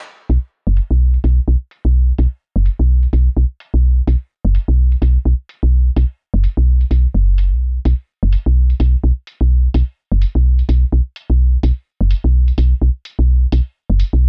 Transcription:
0.30 0.38 B1 medium
0.30 open hi-hat medium
0.67 0.80 F#1 loud
0.77 open hi-hat medium
0.91 1.18 B1 medium
1.14 open hi-hat soft
1.24 1.40 B1 medium
1.24 open hi-hat medium
1.48 1.56 B1 medium
1.71 open hi-hat medium
1.85 2.12 B1 medium
2.18 2.27 B1 medium
2.18 open hi-hat medium
2.56 2.69 F#1 loud
2.66 open hi-hat medium
2.79 3.07 B1 medium
3.03 open hi-hat soft
3.13 3.29 B1 medium
3.13 open hi-hat medium
3.37 3.45 B1 medium
3.60 open hi-hat medium
3.74 4.01 B1 medium
4.07 4.16 B1 medium
4.07 open hi-hat medium
4.45 4.58 F#1 loud
4.55 open hi-hat medium
4.68 4.96 B1 medium
4.92 open hi-hat soft
5.02 5.18 B1 medium
5.02 open hi-hat medium
5.25 5.34 B1 medium
5.49 open hi-hat medium
5.63 5.90 B1 medium
5.96 6.05 B1 medium
5.96 open hi-hat medium
6.34 6.47 F#1 loud
6.44 open hi-hat medium
6.57 6.85 B1 medium
6.81 open hi-hat soft
6.91 7.07 B1 medium
6.91 open hi-hat medium
7.15 7.53 F#1 medium
7.38 open hi-hat medium
7.52 7.79 B1 medium
7.85 7.94 B1 medium
7.85 open hi-hat medium
8.23 8.36 F#1 loud
8.33 open hi-hat medium
8.46 8.74 B1 medium
8.70 open hi-hat soft
8.80 8.96 B1 medium
8.80 open hi-hat medium
9.04 9.12 B1 medium
9.27 open hi-hat medium
9.41 9.68 B1 medium
9.74 9.83 B1 loud
9.74 open hi-hat medium
10.12 10.25 F#1 loud
10.22 open hi-hat medium
10.35 10.63 B1 medium
10.59 open hi-hat soft
10.69 10.85 B1 medium
10.69 open hi-hat medium
10.92 11.01 B1 medium
11.16 open hi-hat medium
11.30 11.57 B1 medium
11.63 11.72 B1 loud
11.63 open hi-hat medium
12.01 12.14 F#1 loud
12.11 open hi-hat medium
12.24 12.52 B1 medium
12.48 open hi-hat soft
12.58 12.74 B1 medium
12.58 open hi-hat medium
12.82 12.90 B1 medium
13.05 open hi-hat medium
13.19 13.46 B1 medium
13.52 13.61 B1 medium
13.52 open hi-hat medium
13.90 14.03 F#1 loud
14.00 open hi-hat medium
14.13 14.28 B1 medium

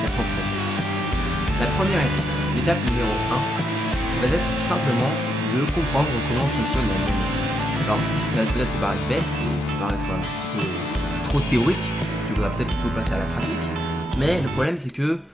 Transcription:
0.06 1.09 G2 medium
0.06 1.00 G2 loud
0.06 1.10 D3 loud
0.06 1.10 G3 loud
0.06 0.74 G4 medium
0.06 0.58 G5 loud
0.06 kick loud
0.06 crash medium
0.58 0.76 F#5 loud
0.77 1.45 G4 medium
0.77 1.48 G5 medium
0.77 snare loud
0.77 crash medium
1.11 1.43 E2 loud
1.11 2.86 G2 medium
1.11 2.85 D3 medium
1.11 2.85 G3 medium
1.11 kick medium
1.48 2.71 D2 medium
1.48 1.81 A4 medium
1.48 1.84 A5 medium
1.48 kick loud
1.48 crash medium
1.82 2.49 B4 medium
1.82 2.48 B5 medium
2.17 snare loud
2.17 crash medium
2.87 3.90 A2 loud
2.87 3.80 A2 loud
2.87 3.93 E3 loud
2.87 3.92 A3 loud
2.87 3.54 A4 medium
2.87 3.53 A5 loud
2.87 kick loud
2.87 crash medium
3.56 3.90 E4 medium
3.56 3.89 E5 loud
3.56 snare loud
3.56 crash medium
3.92 4.24 A2 medium
3.92 5.67 A2 medium
3.92 5.69 E3 medium
3.92 5.69 A3 medium
3.92 5.28 C4 medium
3.92 5.28 C5 medium
3.92 kick medium
4.13 snare soft
4.28 5.52 A2 medium
4.28 kick loud
4.28 crash medium
4.99 snare loud
4.99 crash medium
5.67 6.61 D2 loud
5.67 6.70 D3 medium
5.67 6.71 A3 loud
5.67 6.72 D4 loud
5.67 kick loud
5.67 crash medium
6.37 7.04 D4 medium
6.37 7.07 D5 medium
6.37 snare loud
6.37 crash medium
6.73 7.05 C2 loud
6.73 8.48 D3 medium
6.73 8.47 A3 medium
6.73 8.46 D4 medium
6.73 kick medium
7.07 8.33 A1 medium
7.07 7.57 C4 medium
7.07 7.59 C5 medium
7.07 kick loud
7.07 crash medium
7.59 7.77 D4 medium
7.59 7.76 D5 medium
7.76 8.26 E4 medium
7.76 8.26 E5 medium
7.80 snare medium
7.98 snare medium
8.16 snare medium
8.34 snare medium
8.47 9.74 D2 medium
8.47 9.15 D3 medium
8.47 10.23 D3 medium
8.47 9.16 A3 medium
8.47 9.17 E4 medium
8.47 9.18 A4 medium
8.47 kick loud
8.47 open hi-hat medium
8.51 10.23 A3 medium
8.51 10.22 D4 medium
8.85 open hi-hat medium
9.17 9.51 D3 medium
9.17 9.35 A3 medium
9.17 9.34 E4 loud
9.17 9.33 A4 medium
9.17 open hi-hat medium
9.21 snare loud
9.34 9.51 A3 medium
9.34 9.52 E4 medium
9.34 9.52 A4 medium
9.52 muted clean electric guitar stroke soft
9.52 open hi-hat soft
9.69 10.05 A3 medium
9.69 10.04 E4 medium
9.69 10.03 A4 medium
9.90 10.21 D3 loud
9.90 kick medium
9.90 open hi-hat medium
10.04 10.21 A3 medium
10.04 10.22 E4 medium
10.04 10.22 A4 medium
10.22 10.57 D3 medium
10.22 10.57 A3 medium
10.22 10.57 D4 medium
10.22 10.57 E4 medium
10.22 10.58 A4 medium
10.22 open hi-hat soft
10.58 11.27 D3 medium
10.58 10.92 D3 medium
10.58 10.76 A3 medium
10.58 11.28 A3 medium
10.58 11.28 D4 medium
10.58 10.75 E4 medium
10.58 10.74 A4 medium
10.58 snare loud
10.58 open hi-hat medium
10.75 10.92 A3 medium
10.75 10.93 E4 medium
10.75 10.94 A4 medium
10.93 11.26 E2 medium
10.93 11.27 D3 medium
10.93 11.11 A3 medium
10.93 11.10 E4 medium
10.93 11.09 A4 medium
10.93 kick medium
10.93 open hi-hat soft
11.11 11.28 A3 medium
11.11 11.28 E4 medium
11.11 11.27 A4 medium
11.29 12.23 A1 medium
11.29 13.06 A2 medium
11.29 kick loud
11.29 crash medium
11.63 12.68 A4 medium
11.63 open hi-hat soft
11.98 13.38 E4 medium
11.98 snare loud
11.98 open hi-hat medium
12.34 12.67 A1 medium
12.34 13.04 C4 medium
12.34 kick medium
12.34 open hi-hat medium
12.69 13.03 E2 medium
12.69 13.75 A4 medium
12.69 kick loud
12.69 open hi-hat medium
13.05 14.00 E2 medium
13.05 14.12 C4 medium
13.05 kick medium
13.05 open hi-hat soft
13.40 14.11 E4 medium
13.40 snare loud
13.40 open hi-hat medium
13.76 14.15 A4 medium
13.76 open hi-hat soft
14.12 14.65 G1 medium
14.12 14.65 G3 medium
14.12 kick loud
14.12 open hi-hat medium
14.47 14.65 A4 medium
14.47 open hi-hat soft

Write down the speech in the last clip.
ta propre méthode. La première étape, l'étape numéro 1, ça va être simplement de comprendre comment fonctionne la mémoire. Alors, ça va peut-être te paraître bête et te paraître un petit peu trop théorique, tu voudrais peut-être plutôt passer à la pratique, mais le problème c'est que